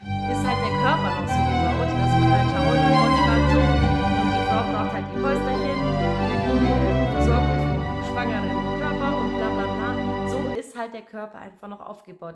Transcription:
<<
  \new Staff \with { instrumentName = "Violin section" } { \time 6/8 \key g \major \tempo 4. = 91 g''4 c'''8 b''4 a''8 | g''8 fis''8 e''8 g''4. | g''4 c'''8 b''8. a''16 fis''8 | g''2~ g''8 r8 |
g''4 c'''8 b''4 a''8 | g''8 fis''8 e''8 fis''4. | b''2.~ | b''2. | }
  \new Staff \with { instrumentName = "Violin section" } { \time 6/8 \key g \major g''4 c'''8 b''4 a''8 | g''8 fis''8 e''8 g''4. | g''4 c'''8 b''8. a''16 fis''8 | g''2~ g''8 r8 |
d''8 <b' g''>8 d''8 <d'' f''>8 <b' g''>8 <d'' f''>8 | <c'' e''>8 <b' g''>8 <c'' e''>8 <fis' d''>8 <a' c''>8 <fis' d''>8 | <g' d''>2.~ | <g' d''>2. | }
  \new Staff \with { instrumentName = "Viola section" } { \time 6/8 \key g \major r8 <d' b'>4. <d' b'>4 | <e' c''>8 <e' c''>4. <e' c''>4 | <des' des''>4. <d' c''>4. | <d' b'>2~ <d' b'>8 r8 |
<b g'>8 <d' b'>8 <b g'>8 <b g'>8 <d' f'>8 <b g'>8 | <b g'>8 <c' e'>8 <b g'>8 <a d'>8 <c' fis'>8 <a d'>8 | <b d'>2.~ | <b d'>2. | }
  \new Staff \with { instrumentName = "Cello section" } { \clef bass \time 6/8 \key g \major g,4. g,4. | e,4. e,4. | ees,4. d,4. | g,2~ g,8 r8 |
g,4. g,4. | c4. d4. | g,2.~ | g,2. | }
  \new Staff \with { instrumentName = "Double bass section" } { \clef bass \time 6/8 \key g \major g,,4. g,,4. | e,,4. e,,4. | ees,4. d,4. | g,,2~ g,,8 r8 |
g,,4. g,,4. | c,4. d,4. | g,,2.~ | g,,2. | }
>>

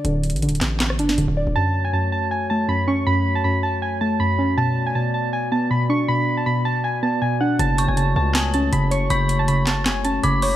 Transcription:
<<
  \new Staff \with { instrumentName = "Synth bell" } { \time 4/4 \key fis \minor \tempo 4 = 159 r1 | r1 | r1 | r1 |
r1 | r8 cis'''4. a''2 | cis'''2. d'''8 cis'''8 | }
  \new Staff \with { instrumentName = "Synth keys" } { \time 4/4 \key fis \minor r1 | a''8. gis''16 a''8 a''8 gis''8 a''8 b''8 cis'''8 | b''8. a''16 b''8 a''8 gis''8 a''8 b''4 | a''8. gis''16 a''8 a''8 gis''8 a''8 b''8 cis'''8 |
b''8. a''16 b''8 a''8 gis''8 a''8 gis''8 fis''8 | a''8. gis''16 a''8 a''8 gis''8 a''8 b''8 cis'''8 | b''8. a''16 b''8 a''8 gis''8 a''8 b''4 | }
  \new Staff \with { instrumentName = "Glass harmonica" } { \time 4/4 \key fis \minor << { r1 | <a cis''>1~ | <a cis''>1 | <b d''>1~ |
<b d''>1 | <a cis''>1~ | <a cis''>1 | } \\ { r1 | fis'1~ | fis'1~ | fis'1~ |
fis'1~ | fis'1~ | fis'1 | } >> }
  \new Staff \with { instrumentName = "Synth pluck" } { \clef bass \time 4/4 \key fis \minor <d d' d''>4 d4. d'8 d8 d''8 | fis,4 fis,4. a8 fis,8 cis'8 | fis,4 fis,4. a8 fis,8 cis'8 | b,4 b,4. b8 b,8 d'8 |
b,4 b,4. b8 b,8 d'8 | cis4 cis4. cis'8 cis8 cis''8 | cis4 cis4. cis'8 cis8 cis''8 | }
  \new Staff \with { instrumentName = "808-style bass" } { \clef bass \time 4/4 \key fis \minor d,,8. a,,16. d,,16. a,,4 fis,,8 d,,16 d,,8 d,,16 | r1 | r1 | r1 |
r1 | fis,,8. fis,,8. cis,4. fis,,4 | fis,,2. fis,,4 | }
  \new DrumStaff \with { instrumentName = "Drums" } \drummode { \time 4/4 \tuplet 3/2 { hh16 r16 r16 hh16 hh16 hh16 hh16 hh16 hh16 <hc hh sn>16 r16 r16 } <hc hh sn>16 ss16 hh16 sn16 hh4 | r4 r4 r4 r4 | r4 r4 r4 r4 | r4 r4 r4 r4 |
r4 r4 r4 r4 | hh8 hh8 hh4 <hc hh sn>8 hh8 hh8 hh8 | hh8 hh8 hh8 <hc hh sn>8 <hc hh sn>8 hh8 hh8 hho8 | }
>>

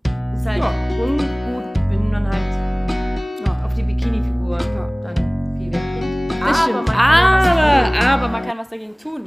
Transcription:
<<
  \new Staff \with { instrumentName = "Steel-string acoustic guitar" } { \time 3/4 \key b \major \tempo 4 = 106 << { r4 <fis b dis' fis'>8 <dis' fis'>8 <fis b dis' fis'>4 | r4 <fis b dis' fis'>4 <fis b dis' fis'>8 <dis' fis'>8 | r2. | r4 <fis ais cis' fis'>8 <cis' fis'>8 <fis ais cis' fis'>8 <cis' fis'>8 |
r4 <fis b dis' fis'>8 <dis' fis'>8 <fis b dis' fis'>4 | } \\ { b,2 r4 | fis,2 r4 | b,4 ais,4 gis,4 | fis,2 r4 |
b,2 r4 | } >> }
  \new Staff \with { instrumentName = "Upright bass" } { \clef bass \time 3/4 \key b \major b,,2. | fis,,2. | b,,2. | fis,,2. |
b,,2. | }
  \new DrumStaff \with { instrumentName = "Drums" } \drummode { \time 3/4 bd4 r4 ss4 | bd4 r4 ss4 | bd4 r4 ss4 | bd4 r4 ss4 |
<hh bd>4 <hh ss>4 <hh ss>4 | }
>>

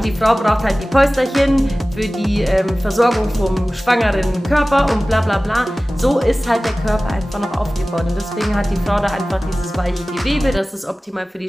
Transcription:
<<
  \new Staff \with { instrumentName = "Synth arpeggio sound" } { \clef bass \time 4/4 \key f \minor \tempo 4 = 136 f16 r8 f'16 r16 ees16 aes16 r16 f16 r8 f'16 r16 ees16 aes16 r16 | f16 r8 f'16 r16 ees16 aes16 r16 f16 r8 f'16 r16 ees16 aes16 r16 | f16 r8 f'16 r16 ees16 aes16 r16 f16 r8 f'16 r16 ees16 aes16 r16 | f16 r8 f'16 r16 ees16 f16 r16 f16 r8 f'16 r16 ees16 f16 r16 |
f16 r8 f'16 r16 ees16 f16 r16 f16 r8 f'16 r16 ees16 f16 r16 | f16 r8 f'16 r16 ees16 f16 r16 f16 r8 f'16 r16 ees16 f16 r16 | }
  \new Staff \with { instrumentName = "Synth drone" } { \clef bass \time 4/4 \key f \minor f1~ | f1~ | f1~ | f1~ |
f1~ | f1 | }
  \new Staff \with { instrumentName = "Analog synth bass" } { \clef bass \time 4/4 \key f \minor r16 f,,16 r8. f,,16 f,,16 r4. r16 f,,16 ees,,16 | r16 f,,16 r8. f,,16 f,,16 r4. r16 f,,16 ees,,16 | r16 f,,16 r8. f,,16 f,,16 r4 f,,16 r8 f,8 | r16 f,,16 r8. f,,16 f,,16 r4. r16 f,,16 ees,,16 |
r16 f,,16 r8. f,,16 f,,16 r4. r16 f,,16 ees,,16 | r16 f,,16 r8. f,,16 f,,16 r4. r16 f,,16 ees,,16 | }
  \new DrumStaff \with { instrumentName = "Drums" } \drummode { \time 4/4 <hh bd cymr>16 <hh cymr toml>16 <hho cymr>16 <hh cymr toml>16 <hh bd cymr>16 <hh cymr toml>16 <hho cymr>16 <hh cymr toml>16 <hh bd cymr>16 <hho cymr toml>16 <hho cymr>16 <hh cymr toml>16 <hc hh bd cymr>16 <hh cymr toml>16 <hho cymr>16 <hh cymr toml>16 | <hh bd cymr>16 <hh cymr toml>16 <hho cymr>16 <hh cymr toml>16 <hh bd cymr>16 <hh cymr toml>16 <hho cymr>16 <hh cymr toml>16 <hh bd cymr>16 <hh cymr toml>16 <hho cymr>16 <hh cymr toml>16 <hc hh bd cymr>16 <hh cymr toml>16 <hho cymr>16 <hh cymr toml>16 | <hh bd cymr>16 <hh cymr toml>16 <hho cymr>16 <hh cymr toml>16 <hh bd cymr>16 <hh cymr toml>16 <hho cymr>16 <hh cymr toml>16 <hh bd cymr>16 <hho cymr toml>16 <hho cymr>16 <hh cymr toml>16 <hc hh bd cymr>16 <hh cymr toml>16 <hho cymr>16 <hh cymr toml>16 | <hh bd cymr>16 <hh cymr toml>16 <hho cymr>16 <hh cymr toml>16 <hh bd cymr>16 <hh cymr toml>16 <hho cymr>16 <hh cymr toml>16 <hh bd cymr>16 <hh cymr toml>16 <hho cymr>16 <hh cymr toml>16 <hc hh bd cymr>16 <hh cymr toml>16 <hho cymr>16 <hh cymr toml>16 |
<hh bd cymr>16 <hh cymr toml>16 <hho cymr>16 <hh cymr toml>16 <hh bd cymr>16 <hh cymr toml>16 <hho cymr>16 <hh cymr toml>16 <hh bd cymr>16 <hho cymr toml>16 <hho cymr>16 <hh cymr toml>16 <hc hh bd cymr>16 <hh cymr toml>16 <hho cymr>16 <hh cymr toml>16 | <hh bd cymr>16 <hh cymr toml>16 <hho cymr>16 <hh cymr toml>16 <hh bd cymr>16 <hh cymr toml>16 <hho cymr>16 <hh cymr toml>16 <hh bd cymr>16 <hh cymr toml>16 <hho cymr>16 <hh cymr toml>16 <hc hh bd cymr>16 <hh cymr toml>16 <hho cymr>16 <hh cymr toml>16 | }
>>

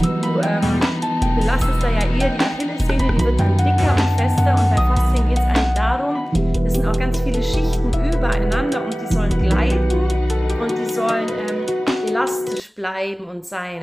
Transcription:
<<
  \new Staff \with { instrumentName = "Harp" } { \time 4/4 \key e \minor \tempo 4 = 152 e'''8 b''8 g''4 b''8 a''8 g''8 r8 | e'''8 b''8 r8 g''8 g''4. b''8 | b''8 g''8 fis''4 a''8 g''8 fis''8 r8 | dis'''8 b''8 r8 fis''8 fis''4. b''8 |
e''8 b'8 g'4 b'8 a'8 g'8 r8 | e''8 b'8 r8 g'8 g'4. b'8 | b'8 g'8 fis'4 a'8 g'8 fis'8 r8 | dis''8 b'8 r8 fis'8 fis'4. b'8 | }
  \new Staff \with { instrumentName = "String section" } { \time 4/4 \key e \minor << { dis'1~ | dis'1~ | dis'1~ | dis'1 |
fis''1~ | fis''1~ | fis''1~ | fis''1 | } \\ { <e b>1~ | <e b>1 | <dis b>1~ | <dis b>1 |
<g e'>1~ | <g e'>1 | <dis' b'>1~ | <dis' b'>1 | } >> }
  \new Staff \with { instrumentName = "Felt piano" } { \time 4/4 \key e \minor <e fis g b b'>1~ | <e fis g b b'>1 | <dis fis b fis' b'>1~ | <dis fis b fis' b'>1 |
<e g b g'>1~ | <e g b g'>2. <e g b fis'>4 | <dis fis b fis'>1~ | <dis fis b fis'>1 | }
  \new Staff \with { instrumentName = "Analog polysynth" } { \clef bass \time 4/4 \key e \minor r4. <e, b, g>8 r2 | r1 | r4. <dis, b, fis>8 r2 | r1 |
r1 | r1 | r1 | r1 | }
  \new Staff \with { instrumentName = "808-style bass" } { \clef bass \time 4/4 \key e \minor r2. e,,4 | e,,4.~ e,,16 r4 r16 e,,8 e,,16 e,,16 | b,,8 fis,2~ fis,8 fis,4 | b,,8 b,,2~ b,,8 r4 |
e,,8 e,,2~ e,,8 e,,4 | e,,4.~ e,,16 r4 r16 e,,8 e,,16 b,,16~ | b,,2~ b,,8. r4 r16 | r1 | }
  \new DrumStaff \with { instrumentName = "Drums" } \drummode { \time 4/4 hh8 hh8 hh8 hho8 <hc hh sn>8 hh8 hh8 hho8 | hh8 hh8 hh8 hh8 <hc hh sn>8 hh8 hh16 ss16 hh16 ss16 | hh8 hh8 hh8 hho8 <hc hh sn>8 hh8 hh8 hho8 | hh8 hh8 hh8 hh8 <hc hh sn>8 hh8 r4 |
hh8 hh8 hh8 hh8 hh8 hh8 hh8 hh8 | hh8 hh8 hh8 hh8 hh8 hh8 hh8 hh8 | hh8 hh8 hh8 hh8 hh8 hh8 hh8 hh8 | hh8 hh8 hh8 hh8 <hc hh sn>8 hh8 hh8 hh32 hh32 hh16 | }
>>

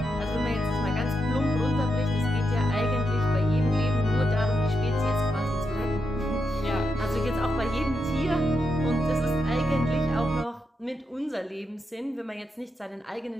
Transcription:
<<
  \new Staff \with { instrumentName = "Pipe organ" } { \time 4/4 \key gis \minor \tempo 4 = 92 b''16 gis''16 b''16 dis''16 gis''16 fis''16 gis''16 b''16 dis''16 gis''16 b''16 dis''16 gis''16 fis''16 gis''16 b''16 | dis''8 fis'8 dis8 dis''8 fis'8 dis''8 fis'8 dis''8 | cis''8 e'8 gis,8 cis''8 e'8 cis''8 e'8 cis''8 | cis''8 dis'8 ais,8 cis''8 dis'8 cis''8 dis'8 cis''8 | }
  \new Staff \with { instrumentName = "Pipe organ" } { \clef bass \time 4/4 \key gis \minor << { \tuplet 3/2 { gis,8 b8 r8 b8 r8 b8 dis8 b8 r8 b8 r8 b8 } | \tuplet 3/2 { gis,4 dis8 r8 bis8 r8 dis8 r8 dis8 r8 bis8 r8 } | \tuplet 3/2 { cis,4 gis,8 r8 cis'8 r8 gis,8 r8 gis,8 r8 cis'8 r8 } | \tuplet 3/2 { dis,8 dis'8 ais,8 dis'8 cis'8 dis'8 ais,8 dis'8 ais,8 r8 cis'8 dis'8 } | } \\ { gis,,1 | gis,,1 | cis,,1 | dis,,1 | } >> }
>>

